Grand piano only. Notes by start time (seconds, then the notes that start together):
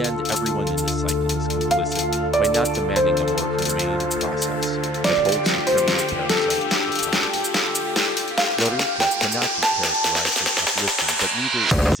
Already playing: A4
1.71 F5
2.33 D5
2.96 C5
5.04 D5
5.67 C5
6.29 A4
8.38 F5
9.00 G5
9.63 A5